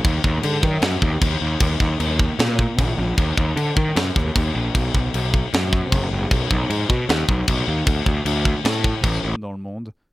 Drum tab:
CC |x-x-x-x-|x-x-x-x-|x-x-x-x-|x-x-x-x-|
SD |----o---|----o---|----o---|----o---|
BD |oo-o-oo-|oo-o-oo-|oo-o-oo-|oo-o-oo-|

CC |x-x-x-x-|x-x-x-x-|
SD |----o---|----o---|
BD |oo-o-oo-|oo-o-oo-|